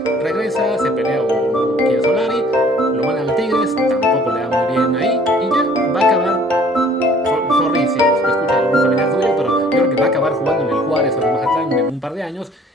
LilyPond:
<<
  \new Staff \with { instrumentName = "Flute" } { \time 4/4 \key f \major \tempo 4 = 121 r8 e'''8 bes''8 e'''8 g''8 e''8 d'''8 g''8 | r8 e'''8 bes''8 e'''8 g''8 e''8 d'''8 g''8 | a''8 e'''8 a''8 e'''8 f''8 e''8 d'''8 f''8 | a''8 e'''8 a''8 e'''8 f''8 e''8 d'''8 f''8 |
bes''8 f'''8 bes''8 f'''8 g''8 f''8 d'''8 g''8 | g''8 cis'''8 g''8 cis'''8 ges''8 e''8 b''8 ges''8 | }
  \new Staff \with { instrumentName = "Marimba" } { \time 4/4 \key f \major d''8 r8 e''8 r8 d''8 g''8 r8 c''8 | d''8 r8 e''8 r8 d''8 g''8 r8 c''8 | e''8 r8 f''8 r8 e''8 a''8 r8 d''8 | e''8 r8 f''8 r8 e''8 a''8 r8 d''8 |
d''8 r8 f''8 r8 d''8 g''8 r8 c''8 | cis''8 r8 e''8 r8 cis''8 ges''8 r8 b'8 | }
  \new Staff \with { instrumentName = "Grand piano" } { \time 4/4 \key f \major bes'8 g'8 c''8 c'8 g'8 bes'8 d'8 c'8 | bes'8 g'8 c''8 c'8 g'8 bes'8 d'8 c'8 | a'8 f'8 c''8 c'8 f'8 a'8 d'8 c'8 | a'8 f'8 c''8 c'8 f'8 a'8 d'8 c'8 |
bes'8 g'8 c''8 c'8 g'8 bes'8 d'8 c'8 | a'8 g'8 b'8 cis'8 g'8 a'8 e'8 cis'8 | }
  \new Staff \with { instrumentName = "Bassoon" } { \clef bass \time 4/4 \key f \major c,1~ | c,1 | f,1~ | f,1 |
g,1 | a,1 | }
>>